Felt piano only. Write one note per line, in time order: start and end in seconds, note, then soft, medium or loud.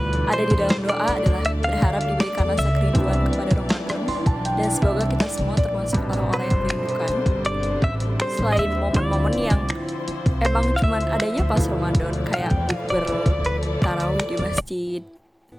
0.00 2.52 B2 medium
0.00 2.55 E3 medium
0.00 2.53 F3 medium
0.00 2.54 G3 medium
0.00 2.54 A3 medium
2.93 5.91 E3 medium
2.93 5.91 G3 medium
2.93 5.92 B3 medium
2.93 5.90 C4 medium
2.98 5.92 D4 medium
4.08 4.25 C6 medium
4.27 4.44 A5 medium
4.45 4.80 G5 medium
4.83 5.17 E5 medium
5.20 5.55 D5 medium
5.58 5.93 D5 medium
5.93 8.91 B2 medium
5.93 8.90 C3 medium
5.93 8.90 G3 medium
5.97 8.92 D4 medium
8.93 11.52 D3 medium
8.93 11.53 F3 medium
8.93 11.54 C4 medium
8.98 11.55 E4 medium
11.55 14.52 B2 medium
11.55 14.53 F3 medium
11.55 14.54 A3 medium
11.60 14.55 E4 medium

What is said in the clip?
ada di dalam doa adalah berharap diberikan rasa kerinduan kepada Ramadan. Dan semoga kita semua termasuk orang-orang yang merindukan. Selain momen-momen yang emang cuman adanya pas Ramadan kayak bukber tarawih di masjid.